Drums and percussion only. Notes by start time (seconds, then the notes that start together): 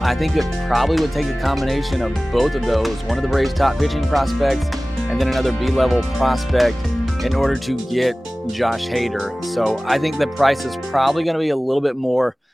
0.05 kick, closed hi-hat
0.28 kick, closed hi-hat
0.40 cross-stick
0.52 closed hi-hat
0.75 closed hi-hat
0.87 kick
0.98 snare, clap, closed hi-hat
1.22 closed hi-hat
1.45 kick, closed hi-hat
1.57 cross-stick
1.69 closed hi-hat
1.92 kick, closed hi-hat
2.15 kick, closed hi-hat
2.39 closed hi-hat
2.62 open hi-hat
2.74 kick
2.85 snare, clap
3.09 kick, closed hi-hat
3.33 kick, closed hi-hat
3.45 cross-stick
3.56 kick, open hi-hat
3.80 kick, closed hi-hat
4.03 kick, closed hi-hat
4.15 cross-stick
4.27 closed hi-hat
4.50 closed hi-hat
4.62 kick
4.73 snare, clap, closed hi-hat
4.97 closed hi-hat
5.20 kick, closed hi-hat
5.32 cross-stick, snare
5.45 closed hi-hat
5.67 kick, closed hi-hat
5.91 kick, closed hi-hat
6.03 closed hi-hat
6.15 closed hi-hat
6.37 closed hi-hat
6.49 kick
6.60 snare, clap, closed hi-hat
6.84 kick, closed hi-hat
7.08 kick, closed hi-hat
7.20 cross-stick
7.31 kick, closed hi-hat
7.43 closed hi-hat
7.55 closed hi-hat
7.78 closed hi-hat
7.90 closed hi-hat
8.02 closed hi-hat
8.25 closed hi-hat
8.49 closed hi-hat
8.72 closed hi-hat
8.95 closed hi-hat
9.19 closed hi-hat
9.42 closed hi-hat
9.66 closed hi-hat
9.77 closed hi-hat
9.89 closed hi-hat
10.12 closed hi-hat
10.36 closed hi-hat
10.59 closed hi-hat
10.83 closed hi-hat
11.07 closed hi-hat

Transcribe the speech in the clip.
I think it probably would take a combination of both of those, one of the Braves' top pitching prospects, and then another B level prospect in order to get Josh Hader. So I think the price is probably going to be a little bit more